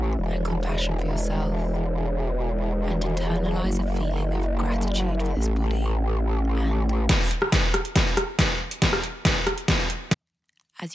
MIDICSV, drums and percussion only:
0, 0, Header, 1, 2, 480
1, 0, Start_track
1, 0, Tempo, 431655
1, 207, Time_signature, 4, 2, 24, 8
1, 11281, End_track
2, 0, Start_track
2, 0, Title_t, "Drums"
2, 7887, Note_on_c, 9, 36, 94
2, 7887, Note_on_c, 9, 38, 48
2, 7887, Note_on_c, 9, 42, 83
2, 7998, Note_off_c, 9, 36, 0
2, 7998, Note_off_c, 9, 38, 0
2, 7998, Note_off_c, 9, 42, 0
2, 8127, Note_on_c, 9, 42, 51
2, 8238, Note_off_c, 9, 42, 0
2, 8249, Note_on_c, 9, 37, 55
2, 8360, Note_off_c, 9, 37, 0
2, 8367, Note_on_c, 9, 36, 99
2, 8367, Note_on_c, 9, 38, 50
2, 8367, Note_on_c, 9, 42, 84
2, 8478, Note_off_c, 9, 36, 0
2, 8478, Note_off_c, 9, 38, 0
2, 8478, Note_off_c, 9, 42, 0
2, 8607, Note_on_c, 9, 37, 49
2, 8607, Note_on_c, 9, 42, 56
2, 8718, Note_off_c, 9, 37, 0
2, 8718, Note_off_c, 9, 42, 0
2, 8729, Note_on_c, 9, 42, 36
2, 8840, Note_off_c, 9, 42, 0
2, 8847, Note_on_c, 9, 36, 99
2, 8847, Note_on_c, 9, 38, 46
2, 8847, Note_on_c, 9, 42, 79
2, 8958, Note_off_c, 9, 36, 0
2, 8958, Note_off_c, 9, 38, 0
2, 8958, Note_off_c, 9, 42, 0
2, 9087, Note_on_c, 9, 37, 57
2, 9087, Note_on_c, 9, 42, 55
2, 9198, Note_off_c, 9, 37, 0
2, 9198, Note_off_c, 9, 42, 0
2, 9327, Note_on_c, 9, 36, 92
2, 9327, Note_on_c, 9, 38, 49
2, 9327, Note_on_c, 9, 42, 82
2, 9438, Note_off_c, 9, 36, 0
2, 9438, Note_off_c, 9, 38, 0
2, 9438, Note_off_c, 9, 42, 0
2, 9689, Note_on_c, 9, 42, 64
2, 9800, Note_off_c, 9, 42, 0
2, 9807, Note_on_c, 9, 36, 96
2, 9807, Note_on_c, 9, 38, 52
2, 9807, Note_on_c, 9, 42, 78
2, 9918, Note_off_c, 9, 36, 0
2, 9918, Note_off_c, 9, 38, 0
2, 9918, Note_off_c, 9, 42, 0
2, 9929, Note_on_c, 9, 37, 55
2, 10040, Note_off_c, 9, 37, 0
2, 10047, Note_on_c, 9, 42, 54
2, 10158, Note_off_c, 9, 42, 0
2, 10287, Note_on_c, 9, 36, 97
2, 10287, Note_on_c, 9, 38, 52
2, 10287, Note_on_c, 9, 42, 81
2, 10398, Note_off_c, 9, 36, 0
2, 10398, Note_off_c, 9, 38, 0
2, 10398, Note_off_c, 9, 42, 0
2, 10527, Note_on_c, 9, 37, 50
2, 10527, Note_on_c, 9, 42, 55
2, 10638, Note_off_c, 9, 37, 0
2, 10638, Note_off_c, 9, 42, 0
2, 10649, Note_on_c, 9, 42, 37
2, 10760, Note_off_c, 9, 42, 0
2, 10767, Note_on_c, 9, 36, 96
2, 10767, Note_on_c, 9, 38, 54
2, 10767, Note_on_c, 9, 42, 78
2, 10878, Note_off_c, 9, 36, 0
2, 10878, Note_off_c, 9, 38, 0
2, 10878, Note_off_c, 9, 42, 0
2, 11007, Note_on_c, 9, 42, 55
2, 11118, Note_off_c, 9, 42, 0
2, 11246, Note_on_c, 9, 38, 57
2, 11246, Note_on_c, 9, 42, 82
2, 11247, Note_on_c, 9, 36, 95
2, 11281, Note_off_c, 9, 36, 0
2, 11281, Note_off_c, 9, 38, 0
2, 11281, Note_off_c, 9, 42, 0
2, 11281, End_track
0, 0, End_of_file